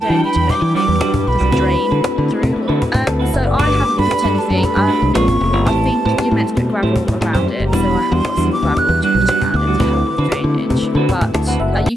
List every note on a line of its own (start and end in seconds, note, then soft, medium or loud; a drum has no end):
0.00 1.50 E3 medium
0.00 1.49 F#3 medium
0.00 1.48 G3 medium
0.00 1.48 D4 medium
0.00 1.50 D4 medium
0.00 1.49 E4 medium
0.00 1.49 B4 medium
0.00 3.55 B4 medium
0.00 1.50 G5 medium
0.00 0.24 A5 loud
0.10 0.21 E3 medium
0.10 0.22 G3 medium
0.10 0.23 D4 medium
0.10 0.23 F#4 medium
0.23 0.52 B5 loud
0.23 muted clean electric guitar stroke soft
0.23 cajon slap soft
0.36 0.47 E2 medium
0.36 muted clean electric guitar stroke soft
0.49 0.75 D6 loud
0.49 muted clean electric guitar stroke soft
0.49 muted fingered electric bass stroke soft
0.49 cajon bass medium
0.49 cajon slap soft
0.62 0.73 E3 loud
0.62 muted clean electric guitar stroke soft
0.74 0.95 G3 medium
0.74 0.87 D4 medium
0.74 0.86 F#4 medium
0.74 1.29 D6 loud
0.74 cajon slap soft
0.87 0.99 E2 medium
0.87 muted clean electric guitar stroke medium
1.00 1.21 G3 medium
1.00 1.13 D4 medium
1.00 1.12 F#4 loud
1.00 cajon slap loud
1.13 1.25 G2 medium
1.13 muted clean electric guitar stroke soft
1.13 cajon bass medium
1.13 cajon slap soft
1.26 1.38 B1 medium
1.26 2.31 B5 medium
1.26 muted clean electric guitar stroke soft
1.39 1.51 C2 medium
1.39 1.56 G3 medium
1.39 1.51 D4 medium
1.39 1.51 F#4 medium
1.51 1.74 D2 loud
1.51 3.57 D3 medium
1.51 3.55 A3 medium
1.51 3.57 A3 medium
1.51 3.55 C4 medium
1.51 1.73 C4 medium
1.51 3.57 C4 medium
1.51 3.57 E4 medium
1.51 3.55 E4 medium
1.51 1.65 F#4 medium
1.51 3.56 F#4 medium
1.51 1.64 B4 loud
1.51 3.56 B4 medium
1.51 cajon bass loud
1.65 muted clean electric guitar stroke soft
1.77 muted clean electric guitar stroke soft
1.77 cajon slap soft
1.91 2.02 D3 medium
1.91 2.03 C4 medium
1.91 2.03 F#4 medium
1.91 2.03 B4 medium
2.04 muted clean electric guitar stroke soft
2.04 muted fingered electric bass stroke soft
2.04 cajon slap loud
2.16 2.29 D3 medium
2.16 muted clean electric guitar stroke soft
2.31 cajon slap soft
2.42 2.54 C3 medium
2.42 muted clean electric guitar stroke soft
2.42 cajon bass medium
2.55 muted clean electric guitar stroke soft
2.55 muted fingered electric bass stroke soft
2.55 cajon slap soft
2.68 2.80 D3 medium
2.68 2.80 C4 medium
2.68 2.80 F#4 medium
2.68 2.81 B4 medium
2.81 muted clean electric guitar stroke soft
2.81 cajon bass medium
2.81 cajon slap soft
2.94 3.05 A2 loud
2.94 muted clean electric guitar stroke soft
2.94 cajon bass medium
3.07 3.29 D2 medium
3.07 3.20 A5 medium
3.07 muted clean electric guitar stroke soft
3.07 cajon slap loud
3.20 3.32 C4 medium
3.20 3.32 F#4 medium
3.20 3.33 B4 medium
3.20 3.34 F#5 medium
3.20 cajon slap soft
3.33 3.55 F#1 medium
3.33 3.46 E5 medium
3.33 muted clean electric guitar stroke soft
3.46 3.71 D5 medium
3.46 muted clean electric guitar stroke medium
3.58 3.81 G1 medium
3.58 5.13 G3 medium
3.58 5.11 A3 medium
3.58 3.83 D4 medium
3.58 5.11 D4 medium
3.58 5.13 D4 medium
3.58 3.83 F#4 loud
3.58 5.12 F#4 medium
3.58 5.12 G4 medium
3.58 5.13 A4 medium
3.58 3.66 A4 medium
3.58 5.13 B4 medium
3.58 3.83 B4 loud
3.58 4.00 D6 loud
3.58 cajon bass loud
3.67 5.14 B4 medium
3.84 muted clean electric guitar stroke soft
3.84 cajon slap soft
3.97 4.09 G2 loud
3.97 4.09 D4 medium
3.97 4.10 F#4 medium
3.97 4.10 B4 medium
3.97 4.40 B5 loud
4.11 muted clean electric guitar stroke soft
4.11 muted fingered electric bass stroke soft
4.11 cajon slap loud
4.23 4.35 G2 medium
4.23 4.36 D4 medium
4.23 4.36 F#4 medium
4.23 4.36 B4 medium
4.37 4.59 A5 medium
4.37 muted clean electric guitar stroke soft
4.37 cajon slap soft
4.49 4.61 F#2 medium
4.49 muted clean electric guitar stroke soft
4.58 4.66 A#5 medium
4.62 5.15 B5 loud
4.62 muted clean electric guitar stroke soft
4.62 muted fingered electric bass stroke soft
4.62 cajon bass medium
4.62 cajon slap soft
4.75 4.87 G2 medium
4.75 muted clean electric guitar stroke medium
4.88 5.09 D4 medium
4.88 5.01 F#4 medium
4.88 5.00 B4 loud
4.88 cajon slap soft
5.01 5.13 C2 medium
5.01 muted clean electric guitar stroke soft
5.14 5.26 A#1 loud
5.14 5.66 C#3 medium
5.14 5.66 G#3 medium
5.14 5.66 A#3 medium
5.14 5.66 C#4 medium
5.14 5.35 F4 medium
5.14 5.66 F4 medium
5.14 5.27 G#4 medium
5.14 5.66 G#4 medium
5.14 5.21 B4 medium
5.14 5.26 C#5 medium
5.14 5.69 C#6 loud
5.14 cajon slap loud
5.21 5.64 C4 medium
5.27 5.39 G#1 medium
5.27 muted clean electric guitar stroke soft
5.27 cajon bass loud
5.27 cajon slap soft
5.41 5.53 F1 medium
5.41 muted clean electric guitar stroke medium
5.53 5.64 G1 medium
5.53 5.66 F4 medium
5.53 5.67 G#4 medium
5.53 5.67 C#5 medium
5.65 5.88 A1 loud
5.65 9.77 G3 medium
5.65 7.69 A3 medium
5.65 7.72 A3 medium
5.65 7.69 C4 medium
5.65 7.72 C4 medium
5.65 5.87 E4 medium
5.65 7.69 E4 medium
5.65 7.69 G4 medium
5.65 5.79 G4 medium
5.65 7.70 B4 medium
5.65 5.78 C5 medium
5.65 6.71 A5 medium
5.65 cajon bass loud
5.79 muted clean electric guitar stroke soft
5.92 muted clean electric guitar stroke soft
5.92 cajon slap soft
6.05 6.16 A2 loud
6.05 6.17 E4 medium
6.05 6.18 G4 medium
6.05 6.18 C5 medium
6.18 muted fingered electric bass stroke soft
6.18 muted clean electric guitar stroke soft
6.18 cajon slap loud
6.31 6.42 A2 medium
6.31 muted clean electric guitar stroke soft
6.44 cajon slap soft
6.56 6.68 B2 medium
6.56 muted clean electric guitar stroke medium
6.56 cajon bass medium
6.70 muted clean electric guitar stroke soft
6.70 cajon slap soft
6.83 6.94 A2 medium
6.83 6.94 E4 medium
6.83 6.94 G4 medium
6.83 6.94 C5 medium
6.95 muted clean electric guitar stroke soft
6.95 cajon bass medium
7.08 7.19 A2 loud
7.08 muted clean electric guitar stroke soft
7.08 cajon bass medium
7.21 7.32 A2 loud
7.21 muted clean electric guitar stroke soft
7.21 cajon slap loud
7.33 7.45 F#2 medium
7.33 7.46 E4 medium
7.33 7.46 G4 medium
7.33 7.47 C5 medium
7.33 cajon bass loud
7.47 muted clean electric guitar stroke soft
7.47 cajon slap soft
7.60 7.73 F#1 medium
7.60 muted clean electric guitar stroke soft
7.67 7.76 A#5 medium
7.72 7.95 E1 loud
7.72 9.78 E3 medium
7.72 7.97 G3 medium
7.72 9.76 G3 medium
7.72 9.77 B3 medium
7.72 7.97 D4 medium
7.72 9.76 D4 medium
7.72 9.78 D4 medium
7.72 9.76 E4 medium
7.72 7.97 F#4 medium
7.72 9.77 F#4 medium
7.72 8.15 B5 medium
7.72 cajon bass loud
7.98 muted clean electric guitar stroke soft
7.98 cajon slap soft
8.11 8.23 E2 loud
8.11 8.23 G3 medium
8.11 8.24 D4 medium
8.11 8.24 F#4 medium
8.11 8.51 C6 loud
8.25 muted fingered electric bass stroke soft
8.25 cajon slap loud
8.37 8.48 E2 loud
8.37 8.50 G3 medium
8.37 8.50 D4 medium
8.37 8.50 F#4 medium
8.51 8.80 D6 loud
8.51 muted clean electric guitar stroke soft
8.51 cajon slap soft
8.63 8.74 D2 medium
8.63 muted clean electric guitar stroke soft
8.76 9.03 F#6 loud
8.76 muted clean electric guitar stroke soft
8.76 muted fingered electric bass stroke medium
8.76 cajon bass medium
8.76 cajon slap medium
8.89 9.00 E2 loud
8.89 muted clean electric guitar stroke soft
9.02 9.23 G3 medium
9.02 9.15 D4 medium
9.02 9.14 F#4 medium
9.02 9.58 F#6 loud
9.02 cajon slap soft
9.14 9.26 B1 medium
9.14 muted clean electric guitar stroke medium
9.28 9.49 G3 medium
9.28 9.41 D4 medium
9.28 9.40 F#4 medium
9.28 cajon slap loud
9.41 muted clean electric guitar stroke soft
9.41 cajon bass loud
9.41 cajon slap soft
9.54 9.76 D2 medium
9.54 10.58 D6 medium
9.54 muted clean electric guitar stroke soft
9.67 9.84 G3 medium
9.67 9.79 D4 medium
9.67 9.79 F#4 medium
9.79 10.02 D2 medium
9.79 11.84 D3 medium
9.79 11.82 A3 medium
9.79 11.85 A3 medium
9.79 11.82 C4 medium
9.79 10.00 C4 medium
9.79 11.85 C4 medium
9.79 11.83 E4 medium
9.79 11.85 E4 medium
9.79 9.92 F#4 medium
9.79 11.83 F#4 medium
9.79 9.91 B4 medium
9.79 11.83 B4 medium
9.79 cajon bass loud
9.92 muted clean electric guitar stroke soft
10.06 muted clean electric guitar stroke soft
10.06 cajon slap soft
10.18 10.29 D3 medium
10.18 10.30 C4 medium
10.18 10.31 F#4 medium
10.18 10.31 B4 medium
10.31 muted clean electric guitar stroke soft
10.31 muted fingered electric bass stroke soft
10.31 cajon slap loud
10.44 10.55 D3 loud
10.44 muted clean electric guitar stroke soft
10.58 cajon slap soft
10.70 10.81 C3 medium
10.70 muted clean electric guitar stroke soft
10.70 cajon bass medium
10.82 muted fingered electric bass stroke soft
10.82 muted clean electric guitar stroke soft
10.82 cajon slap soft
10.95 11.06 D3 loud
10.95 11.08 C4 medium
10.95 11.09 F#4 medium
10.95 11.09 B4 medium
11.09 muted clean electric guitar stroke soft
11.09 cajon bass medium
11.09 cajon slap soft
11.21 11.33 A2 loud
11.21 muted clean electric guitar stroke soft
11.21 cajon bass medium
11.34 11.56 D2 loud
11.34 11.47 A5 medium
11.34 muted clean electric guitar stroke soft
11.34 cajon slap loud
11.47 11.60 C4 medium
11.47 11.60 F#4 medium
11.47 11.60 B4 medium
11.47 11.60 F#5 medium
11.47 cajon slap soft
11.59 11.82 F#1 medium
11.59 11.73 E5 medium
11.59 muted clean electric guitar stroke soft
11.73 11.89 D5 medium
11.73 muted clean electric guitar stroke soft
11.85 11.89 G3 medium
11.85 11.89 A3 medium
11.85 11.89 D4 medium
11.85 11.89 A4 medium
11.85 11.89 B4 medium